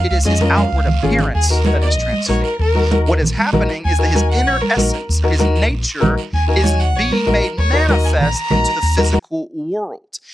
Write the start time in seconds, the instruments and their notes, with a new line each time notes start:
0.10 fingered electric bass C#2, violin F5, high conga, long guiro
0.25 fingered electric bass F2, upright piano C#4 F4 G#4, violin D#5, high conga
0.41 upright piano C#4 F4 A#4, high conga, short guiro
0.56 violin F5, high conga, short guiro
0.72 fingered electric bass C#2, long guiro
0.87 low conga
1.02 fingered electric bass G#1, upright piano C#4 F4 G#4, low conga, short guiro
1.19 low conga, short guiro
1.34 fingered electric bass D#2, violin G#4, high conga, long guiro
1.50 upright piano D#4 F#4 A#4, violin A#4
1.65 upright piano D#4 F#4 A#4, violin C#5, high conga, short guiro
1.82 violin D#5, short guiro
1.97 fingered electric bass A#1, high conga, long guiro
2.12 high conga
2.28 fingered electric bass A#1, upright piano D#4 F#4 A#4, violin C#5, high conga, short guiro
2.44 violin A#4, short guiro
2.59 fingered electric bass D#2, violin A#4, high conga, long guiro
2.75 upright piano D#4 F#4 A#4, high conga
2.90 upright piano D#4 F#4 A#4, high conga, short guiro
3.06 short guiro
3.22 fingered electric bass A#1, high conga, low conga, long guiro
3.37 high conga
3.52 fingered electric bass A#1, upright piano D#4 F#4 A#4, high conga, low conga, short guiro
3.69 short guiro
3.85 fingered electric bass D#2, violin G#5, high conga, long guiro
3.98 upright piano D#4 F#4 A#4, violin G#5
4.14 upright piano D#4 F#4 A#4, high conga, short guiro
4.31 violin F#5, short guiro
4.47 fingered electric bass A#1, violin C#5, high conga, long guiro
4.62 violin A#4, high conga
4.76 fingered electric bass A#1, upright piano D#4 F#4 A#4, high conga, short guiro
4.94 short guiro
5.08 fingered electric bass D#2, high conga, long guiro
5.24 upright piano D#4 F#4 A#4
5.39 upright piano D#4 F#4 A#4, high conga, short guiro
5.56 short guiro
5.71 fingered electric bass A#1, high conga, long guiro
6.00 fingered electric bass A#1, upright piano D#4 F#4 A#4, high conga, low conga, short guiro
6.18 short guiro
6.33 fingered electric bass D#2, violin G#5, high conga, long guiro
6.47 upright piano D#4 F#4 A#4, violin G#5
6.63 upright piano D#4 F#4 C#5, high conga, short guiro
6.80 violin F#5, short guiro
6.96 fingered electric bass A#1, violin C#5, high conga, long guiro
7.11 violin A#4, high conga
7.26 fingered electric bass A#1, upright piano D#4 F#4 A#4, high conga, short guiro
7.43 short guiro
7.58 fingered electric bass D#2, violin C#5, high conga, long guiro
7.72 upright piano D#4 F#4 A#4
7.89 upright piano D#4 F#4 A#4, violin D#5, high conga, short guiro
8.04 violin G#5, short guiro
8.20 fingered electric bass A#1, violin A#5, high conga, low conga, long guiro
8.37 violin A#5
8.50 fingered electric bass A#1, upright piano D#4 F#4 A#4, high conga, low conga, short guiro
8.68 short guiro
8.82 fingered electric bass D#2, high conga, long guiro
8.97 upright piano D#4 F#4 A#4, high conga
9.12 upright piano D#4 F#4 A#4, high conga, short guiro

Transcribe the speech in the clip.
It is his outward appearance that is transfigured. What is happening is that his inner essence or his nature is being made manifest into the physical world.